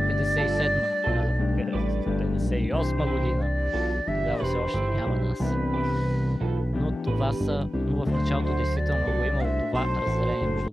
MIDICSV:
0, 0, Header, 1, 5, 480
1, 0, Start_track
1, 0, Key_signature, 0, "major"
1, 0, Tempo, 667408
1, 43, Time_signature, 4, 2, 24, 8
1, 7682, End_track
2, 0, Start_track
2, 0, Title_t, "Shakuhachi"
2, 0, Program_c, 0, 77
2, 0, Note_on_c, 0, 74, 112
2, 1490, Note_off_c, 0, 74, 0
2, 1979, Note_on_c, 0, 72, 86
2, 2458, Note_on_c, 0, 74, 104
2, 2468, Note_off_c, 0, 72, 0
2, 2934, Note_on_c, 0, 76, 97
2, 2945, Note_off_c, 0, 74, 0
2, 3186, Note_on_c, 0, 72, 93
2, 3197, Note_off_c, 0, 76, 0
2, 3899, Note_on_c, 0, 71, 85
2, 3910, Note_off_c, 0, 72, 0
2, 4851, Note_off_c, 0, 71, 0
2, 5833, Note_on_c, 0, 72, 88
2, 6043, Note_off_c, 0, 72, 0
2, 6068, Note_on_c, 0, 72, 92
2, 6305, Note_on_c, 0, 74, 101
2, 6316, Note_off_c, 0, 72, 0
2, 6764, Note_on_c, 0, 77, 90
2, 6775, Note_off_c, 0, 74, 0
2, 6792, Note_on_c, 0, 76, 97
2, 6799, Note_off_c, 0, 77, 0
2, 7004, Note_off_c, 0, 76, 0
2, 7007, Note_on_c, 0, 72, 95
2, 7682, Note_off_c, 0, 72, 0
2, 7682, End_track
3, 0, Start_track
3, 0, Title_t, "Clean electric guitar"
3, 0, Program_c, 1, 27
3, 271, Note_on_c, 1, 69, 81
3, 274, Note_on_c, 1, 65, 63
3, 391, Note_off_c, 1, 69, 0
3, 392, Note_off_c, 1, 65, 0
3, 747, Note_on_c, 1, 69, 86
3, 752, Note_on_c, 1, 65, 71
3, 868, Note_off_c, 1, 69, 0
3, 871, Note_off_c, 1, 65, 0
3, 1243, Note_on_c, 1, 74, 73
3, 1251, Note_on_c, 1, 71, 57
3, 1581, Note_off_c, 1, 74, 0
3, 1585, Note_off_c, 1, 71, 0
3, 2206, Note_on_c, 1, 67, 73
3, 2211, Note_on_c, 1, 64, 51
3, 2318, Note_off_c, 1, 67, 0
3, 2321, Note_off_c, 1, 64, 0
3, 2684, Note_on_c, 1, 65, 62
3, 2686, Note_on_c, 1, 69, 71
3, 2797, Note_off_c, 1, 69, 0
3, 2798, Note_off_c, 1, 65, 0
3, 3163, Note_on_c, 1, 71, 63
3, 3167, Note_on_c, 1, 67, 52
3, 3391, Note_off_c, 1, 71, 0
3, 3393, Note_off_c, 1, 67, 0
3, 3405, Note_on_c, 1, 67, 61
3, 3413, Note_on_c, 1, 64, 50
3, 3743, Note_off_c, 1, 67, 0
3, 3745, Note_off_c, 1, 64, 0
3, 4126, Note_on_c, 1, 67, 77
3, 4140, Note_on_c, 1, 64, 58
3, 4239, Note_off_c, 1, 67, 0
3, 4246, Note_off_c, 1, 64, 0
3, 4610, Note_on_c, 1, 65, 59
3, 4612, Note_on_c, 1, 69, 75
3, 4721, Note_off_c, 1, 65, 0
3, 4721, Note_off_c, 1, 69, 0
3, 5087, Note_on_c, 1, 71, 68
3, 5092, Note_on_c, 1, 67, 53
3, 5424, Note_off_c, 1, 71, 0
3, 5426, Note_off_c, 1, 67, 0
3, 6039, Note_on_c, 1, 66, 68
3, 6046, Note_on_c, 1, 62, 59
3, 6155, Note_off_c, 1, 66, 0
3, 6159, Note_off_c, 1, 62, 0
3, 6526, Note_on_c, 1, 69, 93
3, 6531, Note_on_c, 1, 66, 68
3, 6639, Note_off_c, 1, 69, 0
3, 6642, Note_off_c, 1, 66, 0
3, 7008, Note_on_c, 1, 72, 65
3, 7011, Note_on_c, 1, 69, 51
3, 7228, Note_off_c, 1, 69, 0
3, 7234, Note_off_c, 1, 72, 0
3, 7237, Note_on_c, 1, 69, 68
3, 7243, Note_on_c, 1, 66, 59
3, 7579, Note_off_c, 1, 69, 0
3, 7582, Note_off_c, 1, 66, 0
3, 7682, End_track
4, 0, Start_track
4, 0, Title_t, "Clean electric guitar"
4, 0, Program_c, 2, 27
4, 0, Note_on_c, 2, 55, 53
4, 0, Note_on_c, 2, 57, 60
4, 0, Note_on_c, 2, 62, 62
4, 0, Note_on_c, 2, 67, 62
4, 991, Note_off_c, 2, 55, 0
4, 992, Note_off_c, 2, 57, 0
4, 994, Note_on_c, 2, 55, 65
4, 1001, Note_on_c, 2, 57, 68
4, 1002, Note_off_c, 2, 62, 0
4, 1005, Note_off_c, 2, 67, 0
4, 1005, Note_on_c, 2, 62, 79
4, 1008, Note_on_c, 2, 67, 68
4, 1475, Note_off_c, 2, 55, 0
4, 1476, Note_off_c, 2, 57, 0
4, 1478, Note_on_c, 2, 55, 69
4, 1484, Note_off_c, 2, 62, 0
4, 1484, Note_on_c, 2, 57, 73
4, 1487, Note_on_c, 2, 62, 77
4, 1489, Note_off_c, 2, 67, 0
4, 1492, Note_on_c, 2, 67, 72
4, 1962, Note_off_c, 2, 55, 0
4, 1963, Note_off_c, 2, 57, 0
4, 1964, Note_on_c, 2, 52, 72
4, 1979, Note_off_c, 2, 62, 0
4, 1982, Note_off_c, 2, 67, 0
4, 1982, Note_on_c, 2, 62, 75
4, 1985, Note_on_c, 2, 67, 88
4, 2913, Note_off_c, 2, 52, 0
4, 2922, Note_on_c, 2, 52, 50
4, 2934, Note_off_c, 2, 67, 0
4, 2935, Note_off_c, 2, 62, 0
4, 2938, Note_on_c, 2, 62, 68
4, 2941, Note_on_c, 2, 67, 63
4, 3638, Note_off_c, 2, 67, 0
4, 3642, Note_off_c, 2, 52, 0
4, 3646, Note_on_c, 2, 67, 50
4, 3650, Note_off_c, 2, 62, 0
4, 3653, Note_on_c, 2, 62, 44
4, 3885, Note_off_c, 2, 67, 0
4, 3888, Note_off_c, 2, 62, 0
4, 3888, Note_on_c, 2, 52, 70
4, 3892, Note_on_c, 2, 59, 79
4, 3900, Note_on_c, 2, 62, 82
4, 3907, Note_on_c, 2, 67, 78
4, 4832, Note_off_c, 2, 52, 0
4, 4840, Note_on_c, 2, 52, 65
4, 4841, Note_off_c, 2, 59, 0
4, 4849, Note_off_c, 2, 67, 0
4, 4850, Note_on_c, 2, 59, 60
4, 4852, Note_off_c, 2, 62, 0
4, 4855, Note_on_c, 2, 62, 69
4, 4857, Note_on_c, 2, 67, 69
4, 5555, Note_off_c, 2, 67, 0
4, 5562, Note_off_c, 2, 52, 0
4, 5564, Note_on_c, 2, 67, 57
4, 5567, Note_off_c, 2, 59, 0
4, 5567, Note_off_c, 2, 62, 0
4, 5570, Note_on_c, 2, 62, 55
4, 5578, Note_on_c, 2, 59, 46
4, 5787, Note_on_c, 2, 50, 78
4, 5795, Note_on_c, 2, 54, 74
4, 5798, Note_off_c, 2, 59, 0
4, 5798, Note_off_c, 2, 62, 0
4, 5800, Note_on_c, 2, 57, 73
4, 5804, Note_off_c, 2, 67, 0
4, 5807, Note_on_c, 2, 62, 81
4, 5811, Note_on_c, 2, 66, 80
4, 5814, Note_on_c, 2, 72, 82
4, 6760, Note_off_c, 2, 54, 0
4, 6764, Note_off_c, 2, 57, 0
4, 6767, Note_off_c, 2, 62, 0
4, 6767, Note_on_c, 2, 57, 60
4, 6768, Note_off_c, 2, 66, 0
4, 6769, Note_off_c, 2, 72, 0
4, 6770, Note_on_c, 2, 62, 58
4, 6777, Note_on_c, 2, 66, 61
4, 6782, Note_on_c, 2, 72, 65
4, 6804, Note_off_c, 2, 50, 0
4, 7476, Note_off_c, 2, 72, 0
4, 7485, Note_on_c, 2, 72, 51
4, 7486, Note_off_c, 2, 66, 0
4, 7495, Note_on_c, 2, 66, 47
4, 7496, Note_off_c, 2, 62, 0
4, 7498, Note_on_c, 2, 62, 44
4, 7503, Note_off_c, 2, 57, 0
4, 7506, Note_on_c, 2, 57, 39
4, 7682, Note_off_c, 2, 57, 0
4, 7682, Note_off_c, 2, 62, 0
4, 7682, Note_off_c, 2, 66, 0
4, 7682, Note_off_c, 2, 72, 0
4, 7682, End_track
5, 0, Start_track
5, 0, Title_t, "Analog synth bass"
5, 0, Program_c, 3, 38
5, 0, Note_on_c, 3, 31, 105
5, 569, Note_off_c, 3, 31, 0
5, 765, Note_on_c, 3, 35, 95
5, 1148, Note_off_c, 3, 35, 0
5, 1252, Note_on_c, 3, 33, 84
5, 1440, Note_off_c, 3, 33, 0
5, 1485, Note_on_c, 3, 31, 90
5, 1726, Note_on_c, 3, 35, 98
5, 1737, Note_off_c, 3, 31, 0
5, 1916, Note_off_c, 3, 35, 0
5, 1963, Note_on_c, 3, 36, 111
5, 2654, Note_off_c, 3, 36, 0
5, 2690, Note_on_c, 3, 35, 86
5, 2879, Note_off_c, 3, 35, 0
5, 2929, Note_on_c, 3, 31, 84
5, 3119, Note_off_c, 3, 31, 0
5, 3174, Note_on_c, 3, 28, 79
5, 3361, Note_off_c, 3, 28, 0
5, 3410, Note_on_c, 3, 31, 94
5, 3599, Note_off_c, 3, 31, 0
5, 3644, Note_on_c, 3, 35, 89
5, 3836, Note_off_c, 3, 35, 0
5, 3884, Note_on_c, 3, 36, 112
5, 4575, Note_off_c, 3, 36, 0
5, 4608, Note_on_c, 3, 35, 78
5, 4990, Note_off_c, 3, 35, 0
5, 5087, Note_on_c, 3, 33, 86
5, 5277, Note_off_c, 3, 33, 0
5, 5326, Note_on_c, 3, 31, 91
5, 5517, Note_off_c, 3, 31, 0
5, 5564, Note_on_c, 3, 36, 86
5, 5756, Note_off_c, 3, 36, 0
5, 5800, Note_on_c, 3, 38, 107
5, 6494, Note_off_c, 3, 38, 0
5, 6526, Note_on_c, 3, 36, 96
5, 6909, Note_off_c, 3, 36, 0
5, 6999, Note_on_c, 3, 35, 87
5, 7193, Note_off_c, 3, 35, 0
5, 7239, Note_on_c, 3, 33, 91
5, 7434, Note_off_c, 3, 33, 0
5, 7489, Note_on_c, 3, 30, 101
5, 7679, Note_off_c, 3, 30, 0
5, 7682, End_track
0, 0, End_of_file